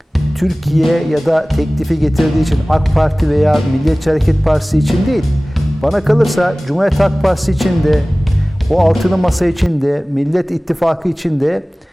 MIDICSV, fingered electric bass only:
0, 0, Header, 1, 3, 480
1, 0, Start_track
1, 0, Tempo, 676437
1, 106, Time_signature, 4, 2, 24, 8
1, 6855, End_track
2, 0, Start_track
2, 0, Title_t, "Fingered electric bass"
2, 0, Program_c, 0, 33
2, 107, Note_on_c, 0, 38, 93
2, 209, Note_off_c, 0, 38, 0
2, 466, Note_on_c, 0, 50, 91
2, 569, Note_off_c, 0, 50, 0
2, 1065, Note_on_c, 0, 38, 82
2, 1271, Note_off_c, 0, 38, 0
2, 1425, Note_on_c, 0, 36, 92
2, 1529, Note_off_c, 0, 36, 0
2, 1669, Note_on_c, 0, 33, 86
2, 1771, Note_off_c, 0, 33, 0
2, 1911, Note_on_c, 0, 30, 80
2, 2012, Note_off_c, 0, 30, 0
2, 2025, Note_on_c, 0, 31, 100
2, 2129, Note_off_c, 0, 31, 0
2, 2386, Note_on_c, 0, 43, 84
2, 2489, Note_off_c, 0, 43, 0
2, 2987, Note_on_c, 0, 31, 71
2, 3192, Note_off_c, 0, 31, 0
2, 3347, Note_on_c, 0, 38, 87
2, 3450, Note_off_c, 0, 38, 0
2, 3468, Note_on_c, 0, 35, 79
2, 3570, Note_off_c, 0, 35, 0
2, 3709, Note_on_c, 0, 37, 85
2, 3811, Note_off_c, 0, 37, 0
2, 3947, Note_on_c, 0, 38, 111
2, 4050, Note_off_c, 0, 38, 0
2, 4302, Note_on_c, 0, 50, 92
2, 4407, Note_off_c, 0, 50, 0
2, 4907, Note_on_c, 0, 38, 91
2, 5112, Note_off_c, 0, 38, 0
2, 5271, Note_on_c, 0, 36, 70
2, 5371, Note_off_c, 0, 36, 0
2, 5510, Note_on_c, 0, 33, 78
2, 5611, Note_off_c, 0, 33, 0
2, 5744, Note_on_c, 0, 30, 81
2, 5847, Note_off_c, 0, 30, 0
2, 5868, Note_on_c, 0, 31, 93
2, 5969, Note_off_c, 0, 31, 0
2, 6231, Note_on_c, 0, 43, 87
2, 6331, Note_off_c, 0, 43, 0
2, 6823, Note_on_c, 0, 31, 81
2, 6855, Note_off_c, 0, 31, 0
2, 6855, End_track
3, 0, Start_track
3, 0, Title_t, "Muted fingered electric bass strokes"
3, 347, Note_on_c, 9, 29, 43
3, 418, Note_off_c, 9, 29, 0
3, 2267, Note_on_c, 9, 29, 37
3, 2338, Note_off_c, 9, 29, 0
3, 4184, Note_on_c, 9, 29, 40
3, 4254, Note_off_c, 9, 29, 0
3, 6109, Note_on_c, 9, 29, 37
3, 6180, Note_off_c, 9, 29, 0
3, 6855, End_track
0, 0, End_of_file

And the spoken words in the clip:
Türkiye ya da teklifi getirdiği için AK Parti veya Milliyetçi Hareket Partisi için değil. Bana kalırsa Cumhuriyet Halk Partisi için de o altılı masa için de Millet İttifakı için de